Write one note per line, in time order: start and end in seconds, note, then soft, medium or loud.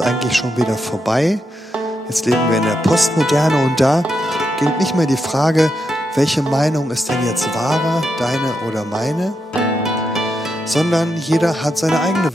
0.00 1.03 E3 soft
0.00 0.59 B3 medium
0.00 1.08 A4 medium
0.00 0.35 B4 medium
0.06 2.24 F4 medium
0.61 1.73 A3 medium
1.74 2.32 A3 medium
2.31 5.69 E3 medium
2.31 2.88 B3 medium
2.31 2.69 E4 medium
2.63 3.87 F4 medium
2.88 4.04 A3 medium
2.93 3.49 A4 medium
3.20 4.09 B4 medium
3.50 3.87 A4 medium
3.87 4.39 F4 medium
4.05 4.66 A3 medium
4.09 4.35 B4 medium
4.19 5.48 A5 soft
4.19 5.36 B5 soft
4.24 5.68 F5 soft
4.28 5.91 D5 soft
4.28 5.78 E5 soft
4.35 5.58 B4 soft
4.40 5.88 A4 medium
4.66 5.24 B3 medium
5.24 6.45 A3 medium
5.58 7.36 B4 medium
5.89 7.41 A4 medium
6.46 7.09 A3 soft
7.09 10.47 F3 soft
7.09 7.70 B3 medium
7.09 9.30 F4 medium
7.41 9.32 A4 medium
7.70 8.94 A3 medium
7.70 8.33 B4 medium
8.03 8.26 D5 medium
8.26 9.86 D5 soft
8.34 9.85 B4 medium
8.95 9.55 A3 medium
9.53 12.29 A2 medium
9.53 10.16 B3 medium
9.58 11.48 A4 medium
9.85 11.63 B4 medium
10.15 11.31 A3 medium
10.15 10.75 D5 medium
10.45 11.94 E5 medium
10.75 12.29 D5 medium
11.32 11.90 A3 medium
11.89 12.29 B3 medium
11.89 12.21 E4 medium
12.15 12.29 F4 medium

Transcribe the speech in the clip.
eigentlich schon wieder vorbei. Jetzt leben wir in der Postmoderne und da gilt nicht mehr die Frage, welche Meinung ist denn jetzt wahrer, deine oder meine, sondern jeder hat seine eigene